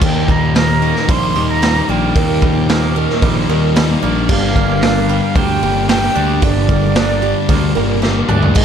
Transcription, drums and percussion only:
0.01 kick, crash
0.28 kick
0.55 snare, open hi-hat
0.96 snare
1.08 kick, open hi-hat
1.62 snare, open hi-hat
2.16 kick, open hi-hat
2.42 kick
2.69 snare, open hi-hat
3.10 snare
3.22 kick, open hi-hat
3.76 snare, open hi-hat
4.29 kick, crash
4.56 kick
4.82 snare, open hi-hat
5.35 kick, open hi-hat
5.89 snare, open hi-hat
6.42 kick, open hi-hat
6.69 kick
6.95 snare, open hi-hat
7.49 kick, open hi-hat
8.03 snare
8.29 mid tom
8.42 floor tom
8.56 kick, crash

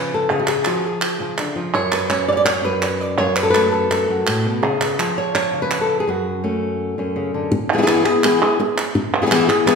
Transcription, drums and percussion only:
0.30 clap
0.47 clap
0.65 clap
1.02 clap
1.38 clap
1.92 clap
2.10 clap
2.46 clap
2.82 clap
3.36 clap
3.55 clap
3.91 clap
4.27 clap
4.81 clap
5.00 clap
5.35 clap
5.71 clap
7.88 clap
8.06 clap
8.24 clap
8.42 clap
8.78 clap
9.31 clap
9.50 clap
9.68 clap

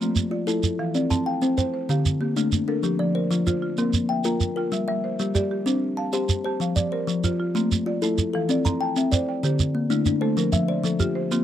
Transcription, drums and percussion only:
0.01 shekere
0.16 shekere
0.48 shekere
0.63 shekere
0.95 shekere
1.11 shekere
1.42 shekere
1.58 shekere
1.90 shekere
2.06 shekere
2.37 shekere
2.52 shekere
2.83 shekere
3.31 shekere
3.47 shekere
3.78 shekere
3.93 shekere
4.24 shekere
4.40 shekere
4.72 shekere
5.20 shekere
5.35 shekere
5.67 shekere
6.13 shekere
6.29 shekere
6.61 shekere
6.76 shekere
7.08 shekere
7.24 shekere
7.56 shekere
7.72 shekere
8.03 shekere
8.18 shekere
8.50 shekere
8.66 shekere
8.96 shekere
9.12 shekere
9.44 shekere
9.60 shekere
9.91 shekere
10.06 shekere
10.38 shekere
10.53 shekere
10.85 shekere
11.00 shekere
11.32 shekere

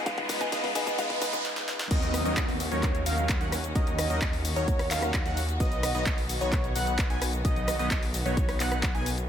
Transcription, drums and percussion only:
0.06 kick, closed hi-hat, shaker
0.18 kick, closed hi-hat
0.29 kick, open hi-hat, shaker
0.41 kick, closed hi-hat, shaker
0.52 kick, closed hi-hat, shaker
0.64 kick, open hi-hat
0.75 kick, open hi-hat, shaker
0.87 kick, closed hi-hat, shaker
0.98 kick, closed hi-hat, shaker
1.10 kick, open hi-hat
1.22 kick, open hi-hat, shaker
1.33 kick, closed hi-hat, shaker
1.45 snare
1.56 snare
1.68 snare
1.79 snare
1.91 kick, closed hi-hat, crash, shaker
2.02 closed hi-hat, shaker
2.14 cross-stick, open hi-hat, shaker
2.26 shaker
2.37 kick, clap, closed hi-hat, shaker
2.49 open hi-hat, shaker
2.60 open hi-hat, shaker
2.72 closed hi-hat, shaker
2.83 kick, clap, closed hi-hat, shaker
2.95 closed hi-hat, shaker
3.06 open hi-hat, shaker
3.18 closed hi-hat, shaker
3.29 kick, clap, closed hi-hat, shaker
3.41 closed hi-hat, shaker
3.52 cross-stick, open hi-hat, shaker
3.64 closed hi-hat, shaker
3.75 kick, closed hi-hat, shaker
3.87 closed hi-hat, shaker
3.99 cross-stick, open hi-hat, shaker
4.10 closed hi-hat, shaker
4.22 kick, clap, closed hi-hat, shaker
4.33 open hi-hat, shaker
4.45 open hi-hat, shaker
4.56 closed hi-hat, shaker
4.68 kick, closed hi-hat, shaker
4.79 cross-stick, open hi-hat, shaker
4.91 clap, open hi-hat, shaker
5.02 cross-stick, closed hi-hat, shaker
5.14 kick, clap, closed hi-hat, shaker
5.26 closed hi-hat, shaker
5.37 open hi-hat, shaker
5.49 closed hi-hat, shaker
5.60 kick, closed hi-hat, shaker
5.72 closed hi-hat, shaker
5.83 cross-stick, open hi-hat, shaker
5.95 shaker
6.06 kick, clap, closed hi-hat, shaker
6.18 open hi-hat, shaker
6.29 open hi-hat, shaker
6.41 closed hi-hat, shaker
6.53 kick, clap, closed hi-hat, shaker
6.64 closed hi-hat, shaker
6.76 open hi-hat, shaker
6.87 closed hi-hat, shaker
6.99 kick, clap, closed hi-hat, shaker
7.10 closed hi-hat, shaker
7.22 cross-stick, open hi-hat, shaker
7.33 closed hi-hat, shaker
7.45 kick, closed hi-hat, shaker
7.56 closed hi-hat, shaker
7.68 cross-stick, open hi-hat, shaker
7.79 closed hi-hat, shaker
7.91 kick, clap, closed hi-hat, shaker
8.03 open hi-hat, shaker
8.14 open hi-hat, shaker
8.26 closed hi-hat, shaker
8.37 kick, closed hi-hat, shaker
8.49 cross-stick, open hi-hat, shaker
8.60 clap, open hi-hat, shaker
8.72 cross-stick, closed hi-hat, shaker
8.83 kick, clap, closed hi-hat, shaker
8.95 closed hi-hat, shaker
9.06 open hi-hat, shaker
9.18 closed hi-hat, shaker

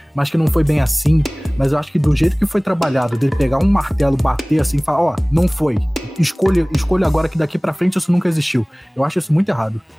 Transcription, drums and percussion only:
0.47 kick, closed hi-hat
0.67 open hi-hat
0.77 kick
0.86 closed hi-hat
1.06 kick, closed hi-hat
1.25 snare, closed hi-hat
1.45 kick, closed hi-hat
1.65 closed hi-hat
2.04 kick, closed hi-hat
2.24 kick, open hi-hat
2.82 snare, closed hi-hat
3.02 closed hi-hat
3.09 cross-stick, closed hi-hat
3.15 closed hi-hat
3.22 closed hi-hat
3.32 kick, cross-stick
3.41 closed hi-hat
3.61 kick, closed hi-hat
3.81 open hi-hat
3.91 kick
4.00 closed hi-hat
4.19 kick, closed hi-hat
4.39 snare, closed hi-hat
4.59 kick, closed hi-hat
4.78 closed hi-hat
5.18 kick, closed hi-hat
5.37 kick, closed hi-hat, open hi-hat
5.43 closed hi-hat
5.48 closed hi-hat
5.52 closed hi-hat
5.77 kick
5.96 snare, closed hi-hat
6.16 closed hi-hat
6.35 closed hi-hat
6.42 kick, cross-stick, closed hi-hat
6.48 closed hi-hat
6.55 closed hi-hat
6.75 kick, snare
7.05 kick, crash

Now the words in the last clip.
mas que não foi bem assim. Mas eu acho que do jeito que foi trabalhado, dele pegar um martelo, bater assim, e falar, ó, não foi. Escolha, escolha agora que daqui pra frente isso nunca existiu. Eu acho isso muito errado.